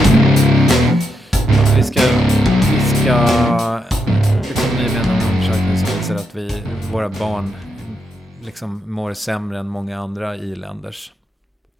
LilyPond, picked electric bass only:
\new Staff \with { instrumentName = "Picked electric bass" } { \clef bass \time 4/4 \key cis \minor \tempo 4 = 93 cis,,4 e,,16 r4 cis,,8 r16 cis,,8. b,,16 | cis,,4 e,,16 r4 cis,,8 r16 cis,,8. b,,16 | fis,,4 a,,16 r4 fis,,8 r16 fis,,8. e,,16 | fis,,4 a,,16 r8. b,,8 a,,16 gis,,16 fis,,8 gis,,8 | }